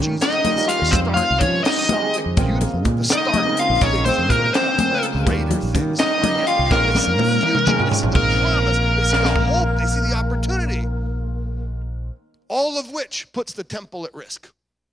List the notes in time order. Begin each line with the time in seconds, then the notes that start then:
Already playing: D#3 G3 A#3 C#4 F4
0.21 D#4 D#5, snare, closed hi-hat
0.45 D#3 G3 A#3 C#4 F4, closed hi-hat, muted conga, high conga, low conga
0.57 D#3 G3 A#3 C#4 F4
0.68 F4 F5, closed hi-hat
0.82 D#2
0.91 F2 D#3 G3 G#3 C4 F4 C5, kick, closed hi-hat, muted conga, low conga
1.14 F4 F5, closed hi-hat, high conga, low conga
1.30 C2
1.39 F3 C#4 C#5, kick, closed hi-hat, muted conga
1.64 D#4 D#5, snare, closed hi-hat
1.77 low conga
1.89 D#3 G3 G#3 C4 F4, closed hi-hat, muted conga, high conga, low conga
2.01 D#3 G#3 C4 G4 G#4, low conga
2.14 closed hi-hat
2.26 F2
2.37 A#1 C#3 G#3 A#3 C4 F4, kick, closed hi-hat, muted conga
2.50 low conga
2.61 closed hi-hat, high conga, low conga
2.74 F2, low conga
2.85 A#2, kick, closed hi-hat, muted conga, low conga
3.09 D#5, snare, closed hi-hat
3.13 D#4
3.33 C#3 G#3 A#3 C4 G4, closed hi-hat, muted conga, high conga, low conga
3.46 C#3 G#3 A#3 C4 D#4
3.57 F4 F5, closed hi-hat
3.70 A#1
3.81 A#1 C#3 G#3 A#3 C4 C#4 D#4 C#5, kick, closed hi-hat, muted conga
3.94 low conga
4.05 C4 C5, closed hi-hat, high conga, low conga
4.18 F2
4.29 A#2 A#3 A#4, kick, closed hi-hat, muted conga, low conga
4.53 C4 C5, snare, closed hi-hat
4.78 C#3 G#3 A#3 C4 G#4, closed hi-hat, muted conga, high conga, low conga
4.91 C#3 G#3 A#3 C4 F4
5.03 closed hi-hat
5.15 C#2
5.26 D#2 D#3 G3 A#3 C#4 F4, kick, closed hi-hat, muted conga
5.40 low conga
5.51 closed hi-hat, high conga, low conga
5.63 A#1, low conga
5.75 D#3, kick, closed hi-hat, muted conga, low conga
5.99 D#4 D#5, snare, closed hi-hat
6.22 D#3 G3 A#3 C#4 G4, closed hi-hat, muted conga, high conga, low conga
6.34 D#3 G3 A#3 C#4 G4
6.47 F4 F5, closed hi-hat
6.59 C2
6.70 A#1 D#3 G#3 A#3 C4 C#4 F4 A#4, kick, snare, muted conga, low conga
6.95 snare, high conga, low conga
7.07 F2
7.19 A#2, high tom, muted conga
7.43 mid tom, low conga
7.55 mid tom, low conga
7.66 D#3 G#3 C4 C#4 G#4 G#5, mid tom, muted conga, high conga, low conga
7.79 D#3 G#3 C4 C#4 F4, floor tom, low conga
7.91 C#5, floor tom
8.03 A#1, floor tom
8.12 A#1 D#3 G#3 A#3 C4 C#4 F4 A#4, kick, crash, muted conga
9.13 snare
9.25 snare
9.36 kick